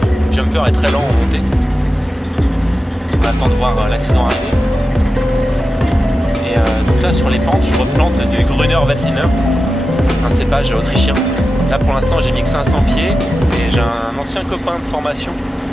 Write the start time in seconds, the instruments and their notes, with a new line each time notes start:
0.02 808-style bass D2, kick, closed hi-hat
0.34 closed hi-hat
0.67 808-style bass D2, kick, closed hi-hat
0.87 snare, clap, closed hi-hat
0.99 808-style bass D3
1.10 808-style bass C2, kick
1.41 closed hi-hat
1.52 808-style bass G1, kick, closed hi-hat
1.74 closed hi-hat
2.06 closed hi-hat
2.38 808-style bass A1, kick
2.70 808-style bass B1
2.82 closed hi-hat
2.92 closed hi-hat
3.13 808-style bass A1, kick, closed hi-hat
3.23 snare, clap, closed hi-hat
3.35 closed hi-hat
3.45 808-style bass F1, upright piano B4, kick, closed hi-hat
3.77 upright piano C5, closed hi-hat
3.88 808-style bass G1, upright piano D5
4.10 808-style bass C2, upright piano E5, kick, closed hi-hat
4.30 upright piano D5, snare, clap, closed hi-hat
4.53 808-style bass F1, upright piano C5, kick
4.74 upright piano D5
4.84 closed hi-hat
4.95 808-style bass E1, kick, closed hi-hat
5.17 upright piano C5, closed hi-hat
5.49 upright piano D5, closed hi-hat
5.60 upright piano E5
5.81 808-style bass B1, upright piano F5, kick, cross-stick
5.92 808-style bass E1, kick
6.03 upright piano E5
6.13 808-style bass E2
6.24 808-style bass E1, upright piano D5, closed hi-hat
6.35 snare, closed hi-hat
6.46 upright piano B4
6.56 808-style bass B1, kick, closed hi-hat
6.66 cross-stick, snare, clap, closed hi-hat
6.88 808-style bass D2, synth pluck D3, upright piano B4, kick
7.10 synth pluck F3
7.21 upright piano C5
7.31 synth pluck A3, upright piano D5
7.52 808-style bass D2, synth pluck D4, upright piano E5, kick
7.73 upright piano D5, synth pluck D5, snare, clap
7.85 808-style bass D3
7.95 808-style bass C2, synth pluck D4, upright piano C5, kick
8.17 synth pluck A3, upright piano D5
8.38 808-style bass G1, kick
8.59 synth pluck A2, upright piano C5
8.81 synth pluck C3
8.92 upright piano D5
9.03 synth pluck E3, upright piano E5
9.24 808-style bass A1, synth pluck A3, upright piano F5, kick
9.45 synth pluck C4, upright piano E5
9.56 808-style bass B1
9.67 synth pluck A3, upright piano D5
9.88 synth pluck E3, upright piano C5
9.99 808-style bass A1, kick
10.09 snare, clap
10.31 808-style bass F1, synth pluck F2, upright piano B4, kick
10.53 synth pluck C3
10.63 upright piano C5
10.74 808-style bass G1, synth pluck F3, upright piano D5
10.95 808-style bass C2, synth pluck G3, upright piano E5, kick
11.16 synth pluck C4, upright piano D5, snare, clap
11.38 808-style bass F1, synth pluck G3, upright piano C5, kick
11.59 synth pluck F3, upright piano D5
11.81 808-style bass E1, kick
12.02 synth pluck E2, upright piano C5
12.24 synth pluck B2
12.35 upright piano D5
12.45 synth pluck E3, upright piano E5
12.67 808-style bass B1, synth pluck G3, upright piano F5, kick, cross-stick
12.77 808-style bass E1, kick
12.88 synth pluck B3, upright piano E5
12.99 808-style bass E2
13.09 808-style bass E1, synth pluck G3, upright piano D5
13.20 snare
13.31 synth pluck E3, upright piano B4
13.42 808-style bass B1, kick
13.52 cross-stick, snare, clap
13.74 808-style bass D2, synth pluck D3, upright piano B4, kick, closed hi-hat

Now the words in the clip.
jumper est très lent en montée. On a le temps de voir euh, l'accident arriver. Et donc là, sur les pentes, je replante du Gruner Veltliner, un cépage autrichien. Là, pour l'instant, j'ai mis que 500 pieds et j'ai un ancien copain de formation